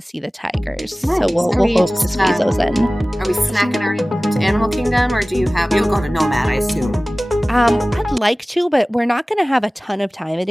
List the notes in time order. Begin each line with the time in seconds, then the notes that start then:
0.54 G#2 G#3 D#4 G#4 D#5 B5, kick
0.67 B3
0.79 D#4, closed hi-hat
0.92 G#4
1.04 B4, kick
1.16 G#4
1.28 G#3, closed hi-hat
1.41 B3
1.53 D#4, kick
1.65 G#4
1.77 G#3 D#4 G#4 B4, closed hi-hat
1.90 G#4
2.02 G#3, kick
2.15 B3
2.27 G#3 D#4 G#4, closed hi-hat
2.39 G#4
2.51 G#3 D#4 G#4 B4, kick
2.64 G#4
2.76 G#1 G#3, closed hi-hat
2.88 G#1 B3
3.00 D#4, kick
3.13 G#1 G#4, closed hi-hat
3.25 B4, closed hi-hat
3.37 G#1 G#4
3.50 G#3
3.62 B3
3.74 G#3 D#4 G#4, closed hi-hat
3.87 G#4
3.99 B4, closed hi-hat, high tom
4.11 G#4, high tom
4.23 G#3 D#4 G#4, closed hi-hat
4.36 B3, mid tom
4.48 G#2 G#3 D#4 G#4, kick, shaker
4.60 B3
4.73 G#1 D#4, closed hi-hat, shaker
4.85 G#1 G#4, shaker
4.97 B4, kick, shaker
5.10 G#1 G#4, closed hi-hat
5.22 G#3, closed hi-hat, shaker
5.34 G#1 B3, shaker
5.46 D#4, kick, shaker
5.59 G#4
5.71 G#1 G#3 D#4 G#4 B4, closed hi-hat, shaker
5.83 G#1 G#4, shaker
5.95 G#3, kick, shaker
6.08 D#1 B3
6.20 G#3 D#4 G#4, closed hi-hat, shaker
6.33 G#1 G#4, shaker
6.45 G#3 D#4 G#4 B4, kick, shaker
6.57 G#4
6.69 G#1 G#3, closed hi-hat, shaker
6.82 G#1 B3, shaker
6.94 D#4, kick, shaker
7.06 G#1 G#4, closed hi-hat
7.18 B4, closed hi-hat, shaker
7.31 G#1 G#4, shaker
7.43 G#3, kick, shaker
7.56 B3
7.68 G#1 G#3 D#4 G#4, closed hi-hat, shaker
7.80 G#1 G#4, shaker
7.92 B4, kick, closed hi-hat, shaker
8.05 D#1 G#4